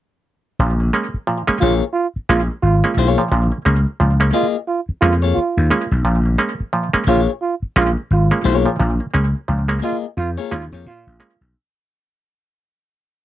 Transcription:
0.59 0.90 A#1 loud
0.59 0.75 A#2 medium
0.59 0.75 F3 medium
0.80 0.86 A#3 soft
0.80 0.86 C#4 soft
0.93 1.08 G#3 medium
0.93 1.08 A#3 medium
0.93 1.09 C#4 medium
1.14 muted slap bass stroke soft
1.27 1.42 A#2 medium
1.27 1.42 F3 medium
1.47 1.58 G#3 medium
1.47 1.58 A#3 medium
1.47 1.58 C#4 medium
1.47 muted slap bass stroke soft
1.61 1.80 A#1 medium
1.61 1.83 A#3 medium
1.61 1.70 A#3 soft
1.61 1.70 C#4 soft
1.61 1.74 F4 loud
1.61 1.83 F4 medium
1.61 1.84 G#4 medium
1.61 1.84 C#5 medium
1.93 2.07 F4 loud
2.16 muted slap bass stroke soft
2.29 2.47 A#1 medium
2.29 2.44 G#3 medium
2.29 2.44 A#3 medium
2.29 2.45 C#4 loud
2.29 2.42 F4 loud
2.62 2.81 G#1 medium
2.62 3.15 F4 loud
2.84 2.94 G#3 medium
2.84 2.94 A#3 medium
2.84 2.94 C#4 medium
2.97 3.15 B1 medium
2.97 3.21 A#3 medium
2.97 3.21 F4 medium
2.97 3.21 G#4 medium
2.97 3.21 C#5 medium
3.18 3.28 A#2 medium
3.18 3.28 F3 medium
3.32 3.50 A#1 loud
3.32 3.47 A#2 medium
3.32 3.47 F3 medium
3.52 3.58 A#3 soft
3.52 3.58 C#4 soft
3.65 3.84 C#2 loud
3.65 3.81 G#3 medium
3.65 3.81 A#3 medium
3.65 3.81 C#4 medium
4.00 4.30 C#2 medium
4.00 4.15 A#2 medium
4.00 4.15 F3 medium
4.20 4.30 G#3 medium
4.20 4.31 A#3 medium
4.20 4.31 C#4 medium
4.33 4.55 A#3 medium
4.33 4.42 A#3 soft
4.33 4.42 C#4 soft
4.33 4.56 F4 medium
4.33 4.47 F4 loud
4.33 4.56 G#4 medium
4.33 4.56 D#5 medium
4.67 4.81 F4 medium
4.89 muted slap bass stroke soft
5.01 5.33 F2 medium
5.01 5.17 G#3 medium
5.01 5.17 A#3 medium
5.01 5.18 C#4 loud
5.01 5.14 F4 loud
5.22 5.39 A#3 medium
5.22 5.39 F4 medium
5.22 5.39 G#4 medium
5.22 5.38 C#5 medium
5.35 5.88 F4 loud
5.35 muted slap bass stroke soft
5.57 5.70 D#2 medium
5.71 5.86 G#3 medium
5.71 5.86 A#3 medium
5.71 5.86 C#4 medium
5.91 6.04 B1 loud
6.05 6.35 A#1 loud
6.05 6.20 A#2 medium
6.05 6.20 F3 medium
6.26 6.31 A#3 soft
6.26 6.31 C#4 soft
6.38 6.54 G#3 medium
6.38 6.54 A#3 medium
6.38 6.54 C#4 medium
6.60 muted slap bass stroke soft
6.73 6.88 A#2 medium
6.73 6.88 F3 medium
6.93 7.04 G#3 medium
6.93 7.04 A#3 medium
6.93 7.04 C#4 medium
6.93 muted slap bass stroke soft
7.07 7.26 A#1 medium
7.07 7.30 A#3 medium
7.07 7.16 A#3 soft
7.07 7.16 C#4 soft
7.07 7.30 F4 medium
7.07 7.22 F4 loud
7.07 7.30 G#4 medium
7.07 7.30 C#5 medium
7.42 7.55 F4 medium
7.62 muted slap bass stroke soft
7.76 7.95 A#1 medium
7.76 7.91 G#3 medium
7.76 7.92 A#3 medium
7.76 7.92 C#4 loud
7.76 7.91 F4 loud
8.11 8.29 G#1 medium
8.11 8.65 F4 medium
8.31 8.42 G#3 medium
8.31 8.42 A#3 medium
8.31 8.42 C#4 medium
8.44 8.64 B1 loud
8.44 8.68 A#3 loud
8.44 8.68 F4 medium
8.44 8.69 G#4 medium
8.44 8.69 C#5 loud
8.66 8.76 A#2 medium
8.66 8.76 F3 medium
8.80 8.98 A#1 loud
8.80 8.95 A#2 medium
8.80 8.95 F3 medium
9.00 9.06 A#3 soft
9.00 9.06 C#4 soft
9.14 9.33 C#2 medium
9.14 9.29 G#3 medium
9.14 9.29 A#3 medium
9.14 9.29 C#4 medium
9.48 9.79 C#2 medium
9.48 9.64 A#2 medium
9.48 9.64 F3 medium
9.68 9.79 G#3 medium
9.68 9.79 A#3 medium
9.68 9.79 C#4 medium
9.82 10.05 A#3 medium
9.82 9.92 A#3 soft
9.82 9.92 C#4 soft
9.82 10.05 F4 medium
9.82 9.97 F4 loud
9.82 10.05 G#4 medium
9.82 10.05 D#5 medium
10.17 10.36 F2 loud
10.17 10.31 F4 loud
10.38 10.54 A#3 medium
10.38 10.54 F4 medium
10.38 10.54 G#4 medium
10.38 10.54 C#5 medium
10.51 10.70 D#2 medium
10.51 10.67 G#3 medium
10.51 10.67 A#3 medium
10.51 10.67 C#4 loud
10.51 10.65 F4 loud
10.72 10.85 F2 medium
10.72 10.85 A#3 soft
10.72 10.85 F4 medium
10.72 10.85 G#4 soft
10.72 10.84 C#5 medium
10.86 11.04 A#2 loud
10.86 11.39 F4 loud
11.07 11.19 A#1 medium
11.20 11.35 G#3 medium
11.20 11.36 A#3 medium
11.20 11.36 C#4 loud
11.41 11.54 B1 medium

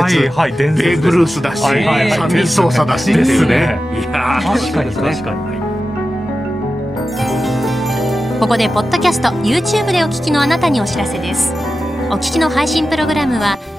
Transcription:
0.00 0.84 E1 soft
0.00 0.82 E2 soft
0.00 0.60 E3 soft
0.00 0.87 B3 soft
0.00 0.88 E4 soft
0.00 0.51 G#4 soft
0.14 0.72 B4 soft
0.51 0.86 G#4 soft
0.84 2.96 E1 soft
0.84 2.89 E2 soft
0.84 2.94 G#3 soft
0.84 0.95 E4 medium
1.03 1.13 B4 soft
1.21 1.76 E4 soft
1.37 1.48 E4 soft
1.55 2.10 G#4 soft
1.55 1.66 E5 soft
1.73 1.83 E5 soft
1.90 2.00 E4 medium
1.90 2.45 E4 soft
2.08 2.18 B4 soft
2.24 2.79 B3 soft
2.24 2.35 G#4 soft
2.41 2.51 E4 soft
2.59 2.94 B2 soft
2.59 2.69 B4 soft
2.77 2.87 G#4 soft
2.93 4.98 D#2 soft
2.93 4.92 D#2 soft
2.93 4.98 B3 medium
2.93 3.03 B4 medium
3.10 3.21 F#5 soft
3.29 3.82 F#4 soft
3.45 3.55 B4 medium
3.61 4.15 B4 soft
3.61 3.71 B5 soft
3.78 3.88 B5 soft
3.95 4.48 F#4 soft
3.95 4.05 B4 medium
4.12 4.22 F#5 soft
4.29 4.83 C#4 soft
4.29 4.39 D#5 soft
4.46 4.55 B4 medium
4.62 4.96 D#3 soft
4.62 4.72 F#5 soft
4.79 4.89 D#5 soft
4.95 6.98 F#1 medium
4.95 6.92 F#2 soft
4.95 6.95 G#3 medium
4.95 5.05 F#4 medium
5.12 5.22 F#5 soft
5.30 5.83 F#4 soft
5.46 5.56 F#4 medium
5.61 6.15 G#4 soft
5.61 5.72 G#5 soft
5.79 5.89 G#5 soft
5.96 6.05 F#4 medium
5.96 6.49 F#4 soft
6.12 6.22 F#5 soft
6.28 6.82 C#4 soft
6.28 6.39 C#5 soft
6.45 6.55 F#4 medium
6.62 6.96 C#3 soft
6.62 6.72 F#5 soft
6.79 6.89 C#5 soft
6.95 8.98 B1 medium
6.95 8.93 B1 medium
6.95 8.93 A3 medium
6.95 7.06 B4 medium
7.12 7.23 F#5 soft
7.30 7.84 D#4 soft
7.46 7.57 B4 medium
7.63 8.18 A4 soft
7.63 7.73 A5 soft
7.80 7.91 A5 medium
7.97 8.51 D#4 soft
7.97 8.07 B4 medium
8.14 8.24 F#5 soft
8.30 8.84 B3 soft
8.30 8.41 D#5 soft
8.47 8.57 B4 medium
8.64 8.97 F#2 soft
8.64 8.74 F#5 medium
8.80 8.90 D#5 medium
8.96 10.96 E1 medium
8.96 10.92 E2 medium
8.96 9.15 G#3 medium
8.96 9.07 E4 medium
9.13 9.32 B3 medium
9.13 9.23 B4 soft
9.30 9.48 G#3 medium
9.30 9.84 E4 soft
9.46 9.63 B3 soft
9.46 9.56 E4 medium
9.62 9.82 G#3 soft
9.62 10.17 G#4 soft
9.62 9.73 E5 soft
9.79 9.98 B3 soft
9.79 9.89 E5 medium
9.96 10.14 G#3 medium
9.96 10.06 E4 medium
9.96 10.50 E4 soft
10.13 10.29 B3 soft
10.13 10.23 B4 medium
10.29 10.48 G#3 soft
10.29 10.83 B3 soft
10.29 10.39 G#4 soft
10.46 10.64 B3 soft
10.46 10.56 E4 medium
10.62 10.95 B2 soft
10.62 10.80 G#3 soft
10.62 10.73 B4 medium
10.78 10.94 B3 soft
10.78 10.89 G#4 soft
10.95 13.02 D#2 medium
10.95 12.97 D#2 medium
10.95 11.13 B3 medium
10.95 11.06 B4 medium
11.12 11.30 C#4 soft
11.12 11.23 F#5 soft
11.28 11.48 B3 soft
11.28 11.85 C#4 soft
11.46 11.62 C#4 soft
11.46 11.58 B4 medium
11.63 11.82 B3 soft
11.63 12.19 F#4 soft
11.63 11.74 B5 soft
11.80 11.99 C#4 soft
11.80 11.91 B5 soft
11.98 12.16 B3 soft
11.98 12.53 C#4 soft
11.98 12.09 B4 medium
12.14 12.32 C#4 soft
12.14 12.26 F#5 soft
12.32 12.50 B3 soft
12.32 12.88 B3 soft
12.32 12.44 D#5 soft
12.49 12.67 C#4 soft
12.49 12.60 B4 medium
12.66 13.01 D#3 soft
12.66 12.84 B3 soft
12.66 12.78 F#5 soft
12.82 12.99 C#4 soft
12.82 12.95 D#5 soft
13.00 13.56 F#1 soft
13.00 13.56 F#2 soft
13.00 13.20 G#3 medium
13.00 13.12 F#4 medium
13.18 13.37 F#3 soft
13.18 13.30 F#5 soft
13.35 13.56 G#3 soft
13.35 13.56 C#4 soft

